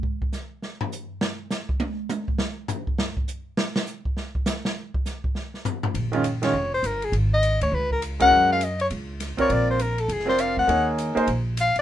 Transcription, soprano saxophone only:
X:1
M:4/4
L:1/8
Q:"Swing" 1/4=203
K:Bbm
V:1 name="Soprano saxophone"
z8 | z8 | z8 | z8 |
z8 | z3 d2 c B A | z e2 d _c B z g- | g f e d z3 d |
=d c B =A _A c f g- | g z4 z f =d |]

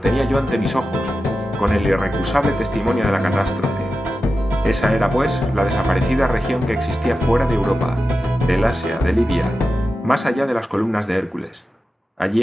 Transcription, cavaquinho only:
X:1
M:4/4
L:1/16
Q:1/4=100
K:Am
V:1 name="Cavaquinho"
[Aceg]2 [Aceg] [ceg]2 [ceg] [Aceg] [Aceg] [Aceg]2 [Aceg] [Aceg] z [ceg] [Aceg] [ceg] | [E_Bce]2 [EBce] [Bce]2 [Bce] [EBce] [EBce] [EBce]2 [EBce] [EBce] z [Bce] [EBce] [Bce] | [EAcf]2 [EAcf] [Acf]2 [Acf] [EAcf] [EAcf] [EAcf]2 [EAcf] [EAcf] z [Acf] [EAcf] [Acf] | [E^GBe]2 [EGBe] [GBe]2 [GBe] [EGBe] [EGBe] [EGBe]2 [EGBe] [EGBe] z [GBe] [EGBe] [GBe] |
[Aceg]2 z12 z2 |]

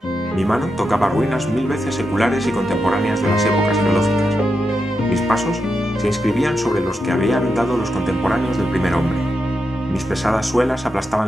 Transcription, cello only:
X:1
M:3/4
L:1/8
Q:1/4=97
K:Cm
V:1 name="Cello"
A,3 C D2 | C3 B, C2 | E2 D2 C2 | E2 D2 z2 |
C6- | C6 |]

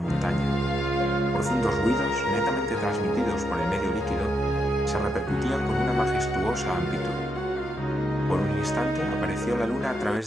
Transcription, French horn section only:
X:1
M:12/8
L:1/16
Q:3/8=48
K:Db
V:1 name="French horn section"
F6 B6 A2 B4 A6 | G6 F4 G F E8- E2 F G |]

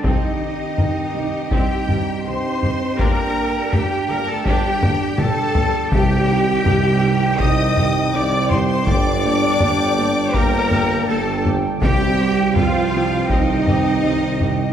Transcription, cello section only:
X:1
M:4/4
L:1/16
Q:1/4=82
K:Cdor
V:1 name="Cello section"
E8 G4 c4 | B4 G2 B A G4 A4 | G8 e4 d2 c c | d8 B4 A2 z2 |
G4 F4 E8 |]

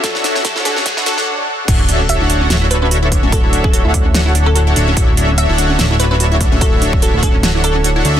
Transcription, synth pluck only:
X:1
M:4/4
L:1/16
Q:"Swing 16ths" 1/4=146
K:D
V:1 name="Synth pluck"
A z3 A z A z3 A2 z4 | z4 e z4 z B B z4 | A z2 A A z6 A A z3 | z4 e z4 z B B z4 |
A z3 A z A z3 A6 |]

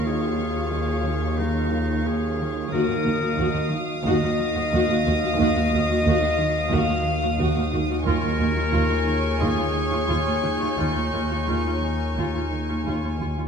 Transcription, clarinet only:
X:1
M:4/4
L:1/8
Q:1/4=89
K:Dbmix
V:1 name="Clarinet"
A4 E2 A2 | B3 z e4 | e4 f2 z2 | B4 A4 |
E6- E z |]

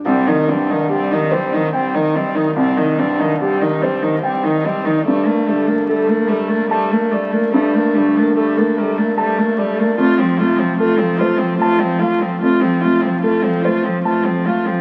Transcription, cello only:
X:1
M:6/8
L:1/16
Q:3/8=49
K:Cdor
V:1 name="Cello" clef=bass
G, E, G, E, G, E, G, E, G, E, G, E, | G, E, G, E, G, E, G, E, G, E, G, E, | G, A, G, A, G, A, G, A, G, A, G, A, | G, A, G, A, G, A, G, A, G, A, G, A, |
A, F, A, F, A, F, A, F, A, F, A, F, | A, F, A, F, A, F, A, F, A, F, A, F, |]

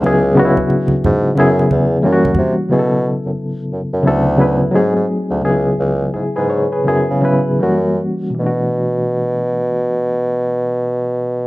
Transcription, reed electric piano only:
X:1
M:4/4
L:1/16
Q:"Swing 16ths" 1/4=86
K:Bdor
V:1 name="Reed electric piano"
z16 | z16 | z4 [EG] [GB] c [GB]2 z6 z | z16 |]
V:2 name="Reed electric piano"
[C,F,B,EG]2 [C,F,B,DEF]6 [C,F,B,EG]4 [E,=G,^A,C^EF]4 | [C,F,B,EGA]6 z2 [C,F,B,EA]2 [C,F,B,EB]2 [F,A,^B,^DG]4 | [C,F,B,DEG]6 z2 [C,F,B,EG]2 [C,F,B,EB]2 [E,=G,^A,CF]4 | [B,,E,A,DF]16 |]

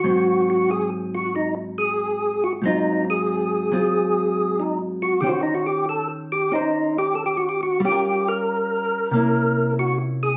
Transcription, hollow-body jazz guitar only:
X:1
M:4/4
L:1/8
Q:"Swing" 1/4=92
K:Ab
V:1 name="Hollow-body jazz guitar"
[A,,_G,C]8 | [A,,_G,CF]3 [G,CF]4- [G,CF] | [E,Dc]4 [Dc]4 | [G,DFB]4 [C,B,D=E]4 |]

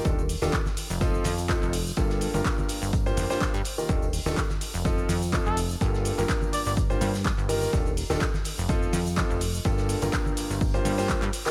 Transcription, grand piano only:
X:1
M:4/4
L:1/16
Q:"Swing 16ths" 1/4=125
K:Gm
V:1 name="Grand piano"
[E,DFGA] z2 [E,DFGA] z4 [F,CEFA]2 z2 [F,CEFA]2 z2 | [G,,B,FGA]3 [G,,B,FGB]6 [G,,B,FGc]2 [G,,B,FGc]2 z2 [E,B,FGB] | [E,DFGA] z2 [E,DFGA] z4 [F,CEFA]2 z2 [F,CEFA]2 z2 | [G,,B,FGA]3 [G,,B,FGB]6 [G,,B,FGc]2 z3 [E,B,FGB]2 |
[E,DFGA] z2 [E,DFGA] z4 [F,CEFA]2 z2 [F,CEFA]2 z2 | [G,,B,FGA]3 [G,,B,FGB]6 [G,,B,FGc]2 [G,,B,FGc]2 z2 [E,B,FGB] |]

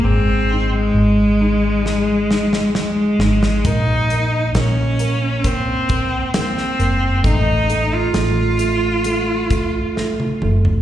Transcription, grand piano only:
X:1
M:4/4
L:1/8
Q:1/4=67
K:Abmix
V:1 name="Grand piano"
A, E A, E A, E A, E | B, B, B, B, B, B, B, B, | =A, A, A, A, A, A, A, A, |]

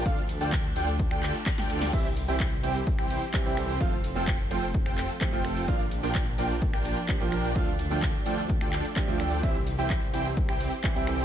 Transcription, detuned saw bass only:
X:1
M:4/4
L:1/16
Q:1/4=128
K:Dm
V:1 name="Detuned saw bass" clef=bass
D,,3 D,,3 D,,3 D,,2 z2 D,,3 | z3 C,,3 C,,3 C,,2 z2 C,,3 | F,,,3 F,,,3 F,,,3 F,,,2 z2 F,,,3 | B,,,3 B,,,3 B,,,3 B,,,2 z2 B,,,3 |
z3 D,,3 D,,3 D,,2 z2 D,,3 | z3 C,,3 C,,3 C,,2 z2 C,,3 |]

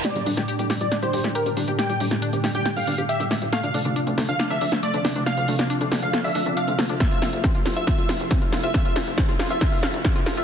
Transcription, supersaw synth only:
X:1
M:4/4
L:1/16
Q:1/4=138
K:Gdor
V:1 name="Supersaw synth"
d2 z4 z d z c2 z B z3 | g2 z4 z g z f2 z e z3 | f2 z4 z f z e2 z d z3 | f2 z4 z f z e2 z f z3 |
e2 z4 z e e2 z4 z e | e2 z4 z e e2 z4 z e |]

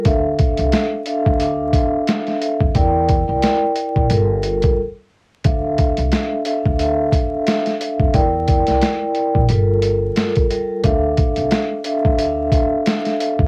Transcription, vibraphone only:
X:1
M:4/4
L:1/16
Q:"Swing 16ths" 1/4=89
K:Dm
V:1 name="Vibraphone"
[DAef]6 [DAef]2 [DAef]6 [DAef]2 | [EBdg]3 [EBdg]4- [EBdg] [G,FAB]4 z4 | [DAef]6 [DAef]2 [DAef]6 [DAef]2 | [EBdg]3 [EBdg]4- [EBdg] [G,FAB]6 [G,FAB]2 |
[DAef]6 [DAef]2 [DAef]6 [DAef]2 |]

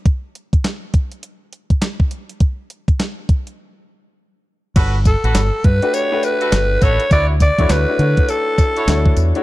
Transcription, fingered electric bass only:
X:1
M:4/4
L:1/16
Q:"Swing 16ths" 1/4=102
K:Glyd
V:1 name="Fingered electric bass" clef=bass
z16 | z16 | G,,,3 A,,, G,,, z G,, z4 z G,,,2 A,,, z | D,,3 E,, D,, z D, z4 z D,,2 E,, z |]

